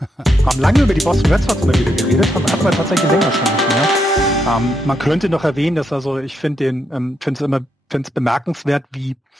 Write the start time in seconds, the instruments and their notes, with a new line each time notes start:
0.25 analog synth bass G1, synth drone G2, synth arpeggio sound G4, kick, snare, riser, cabasa
0.39 analog synth bass G1, synth arpeggio sound A4, cabasa
0.51 synth arpeggio sound E5, closed hi-hat, cabasa
0.63 analog synth bass G1, synth arpeggio sound D5, cross-stick, cabasa
0.75 analog synth bass G2, synth arpeggio sound D4, kick, snare, cabasa
0.88 analog synth bass G1, synth arpeggio sound G4, cabasa
1.00 synth arpeggio sound E5, closed hi-hat, cabasa
1.13 analog synth bass G1, synth arpeggio sound G4, cabasa
1.25 analog synth bass F1, synth arpeggio sound E5, kick, cross-stick, snare, cabasa
1.37 analog synth bass F1, cabasa
1.49 synth arpeggio sound G4, closed hi-hat, cabasa
1.62 analog synth bass F2, synth arpeggio sound G4, cabasa
1.73 analog synth bass F1, synth arpeggio sound D4, kick, snare, cabasa
1.86 analog synth bass F1, synth arpeggio sound G4, cross-stick, cabasa
1.98 synth arpeggio sound A4, closed hi-hat, cabasa
2.11 analog synth bass F1, cabasa
2.23 analog synth bass G1, analog synth pad D4 D5, synth arpeggio sound G4, kick, snare, cabasa
2.36 analog synth bass G1, synth arpeggio sound A4, cabasa
2.48 synth arpeggio sound E5, snare, closed hi-hat, cabasa
2.60 analog synth bass G1, synth arpeggio sound D5, cabasa
2.72 analog synth bass G2, synth arpeggio sound D4, kick, snare, cabasa
2.85 analog synth bass G1, synth arpeggio sound G4, cabasa
2.97 synth arpeggio sound E5, snare, closed hi-hat, cabasa
3.09 analog synth bass G1, synth arpeggio sound G4, cabasa
3.21 analog synth bass A#1, synth arpeggio sound E5, kick, snare, cabasa
3.34 analog synth bass A#1, snare, cabasa
3.46 synth arpeggio sound G4, snare, closed hi-hat, cabasa
3.59 analog synth bass A#2, synth arpeggio sound G4, snare, cabasa
3.70 analog synth bass A#1, synth arpeggio sound D4, kick, snare, cabasa
3.77 snare
3.83 analog synth bass A#1, synth arpeggio sound G4, snare, cabasa
3.89 snare
3.95 analog synth bass G1, synth arpeggio sound G4, kick, crash, impact, cabasa
4.08 cabasa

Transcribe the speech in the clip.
haben lange über die Boston Red Sox mal wieder geredet, haben, hatten wir tatsächlich länger schon nicht mehr. Ähm, man könnte noch erwähnen, dass also ich finde den, ähm, finde es immer finde es bemerkenswert, wie,